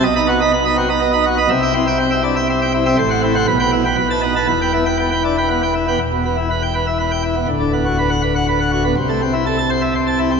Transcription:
<<
  \new Staff \with { instrumentName = "Pipe organ" } { \time 3/4 \key e \minor \tempo 4 = 122 << { dis''16 <dis'' b''>16 fis'16 <dis'' b''>16 b''16 <dis'' b''>16 fis'16 <dis'' b''>16 dis''16 <dis'' b''>16 fis'16 <dis'' b''>16 | e''16 <e'' g''>16 e'16 <e'' g''>16 g''16 <e'' g''>16 e'16 <e'' g''>16 e''16 <e'' g''>16 e'16 <e'' g''>16 | c''16 <c'' fis''>16 e'16 <c'' fis''>16 b'16 <b' g''>16 e'16 <b' g''>16 b'16 <b' a''>16 dis'16 <b' a''>16 | b'16 <b' g''>16 e'16 <b' g''>16 g''16 <b' g''>16 e'16 <b' g''>16 b'16 <b' g''>16 e'16 <b' g''>16 |
r4 r16 g''16 r4. | r4 r16 fis''16 r4. | r4 r16 a''16 r4. | } \\ { b,16 dis'16 b16 dis'16 b16 dis'16 c'16 dis'16 b16 dis'16 r16 b16 | c8 c'16 r16 c'16 r16 d'16 r16 c'16 r8 c'16 | a,8 c'16 r16 b,8 b16 r16 b,8 b16 r16 | e,8 b16 r16 b16 r16 d'16 r16 b16 r8 b16 |
e,16 b,16 b16 e'16 b'16 r16 b'16 e''16 b'16 g''16 e'16 b16 | d,16 d16 b16 fis'16 b'16 r16 b'16 fis''16 b'16 fis''16 fis'16 b16 | c16 a16 c'16 e'16 a'16 r16 c''16 e''16 c''16 a''16 e'16 c'16 | } >> }
  \new Staff \with { instrumentName = "Pipe organ" } { \clef bass \time 3/4 \key e \minor b,,2. | c,2. | a,,4 b,,4 b,,4 | e,,2. |
e,,2. | d,,2. | c,2. | }
>>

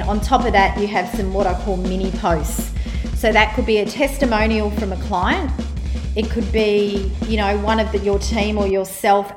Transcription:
<<
  \new Staff \with { instrumentName = "Sub bass" } { \clef bass \time 4/4 \key gis \minor \tempo 4 = 165 gis,,2 r4 fis,,8 b,,16 dis,,16 | gis,,2 r8 gis,,4. | gis,,2 r4 fis,,8 b,,16 dis,,16 | cis,2 r8 cis,4. |
cis,2 r4 b,,8 e,16 gis,,16 | cis,2 r8 cis,4. | }
  \new DrumStaff \with { instrumentName = "Drums" } \drummode { \time 4/4 <hho bd>16 sn16 <hho bd>8 <hho sn>16 bd16 <hho sn>16 bd16 <hho sn>16 hh16 <hho sn>16 sn16 <hho sn>16 bd16 hho16 <hho sn>16 | <hho bd>16 sn16 hho8 <hho sn>16 sn16 <hho sn>16 <hho sn>16 hho16 bd16 <hho bd>16 sn16 <hho sn>16 hh16 <hho bd>16 sn16 | <hho bd>16 sn16 <hho bd>8 <hho sn>16 bd16 hho16 bd16 hho16 hh16 <hho sn>16 sn16 hho8 <hho sn>16 sn16 | <hho bd>16 sn16 hho8 <hho sn>16 sn16 hho16 sn16 hho16 bd16 <hho sn>16 hh16 <hho bd>16 <hho sn>16 hh16 <hho bd>16 |
<hho bd>16 sn16 <hho bd>8 <hho sn>16 bd16 <hho sn>16 bd16 <hho sn>16 hh16 <hho sn>16 sn16 <hho sn>16 bd16 hho16 <hho sn>16 | <hho bd>16 sn16 hho8 <hho sn>16 sn16 hho16 sn16 hho16 bd16 <hho bd>16 sn16 <hho sn>16 hh16 <hho sn>8 | }
>>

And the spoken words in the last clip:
on top of that, you have some what I call mini posts. So, that could be a testimonial from a client. It could be, you know, one of the, your team or yourself